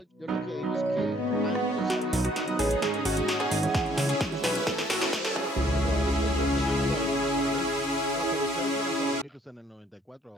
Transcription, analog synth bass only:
\new Staff \with { instrumentName = "Analog synth bass" } { \clef bass \time 4/4 \key cis \minor \tempo 4 = 130 r1 | r8 b,,8 r8 a,,8 r8 gis,,8 r8 gis,,8 | r8 cis,8 r8 b,,8 r8 a,,8 r8 cis,8~ | cis,2. r4 |
r1 | }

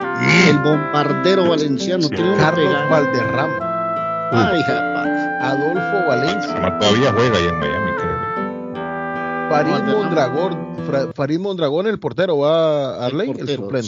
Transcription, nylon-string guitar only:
\new Staff \with { instrumentName = "Nylon-string guitar" } { \clef bass \time 3/4 \key c \major \tempo 4 = 82 c8 g8 c'8 g8 a8 g8 | a,8 e8 c'8 e8 f8 e8 | f,8 d8 d'8 d8 e8 d8 | e,8 <g c'>8 f,8 <a c'>8 f,8 <g b>8 |
e,8 e8 c'8 e8 f8 e8 | }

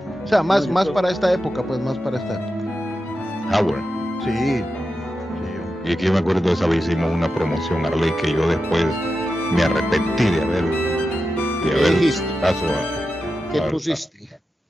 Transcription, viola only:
\new Staff \with { instrumentName = "Viola" } { \time 2/4 \key a \major \tempo 4 = 114 d'4 fis'4~ | fis'4 fis'8 e'8 | \key a \minor e'2 | d'4 c'4 |
f'8 g'8 a'4 | a'4 b'8 r8 | r16 c'8 e'16 d'8 c'8 | b8. c'16 d'4 |
c'2 | a2 | \key c \major c'4 b4 | c'4 d'4~ |
d'4 f'4 | }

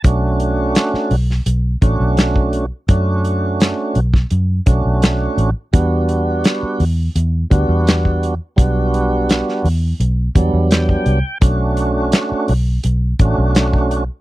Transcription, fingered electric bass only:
\new Staff \with { instrumentName = "Fingered electric bass" } { \clef bass \time 4/4 \key b \minor \tempo 4 = 84 b,,4~ b,,16 r16 b,,8 b,,8 a,,16 b,,4~ b,,16 | fis,4. b,,8 fis,8 b,,16 b,,8. a,,16 r16 | e,4~ e,16 r16 e,8 e,8 d,16 e,4~ e,16 | b,,4. e,8 b,,8 e,16 e,8. c,16 r16 |
b,,4~ b,,16 r16 b,,8 b,,8 a,,16 b,,4~ b,,16 | }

